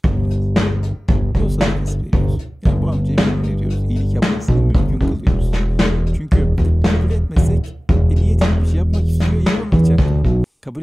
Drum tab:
HH |xxxxxxxxxx|xxxxxxxxxx|xxxxxxxxxx|xxxxxxxxxx|
SD |--o---o---|--o---o---|-oo---o---|--o--oo-o-|
BD |o---oo--o-|o------ooo|o---oo--o-|o------ooo|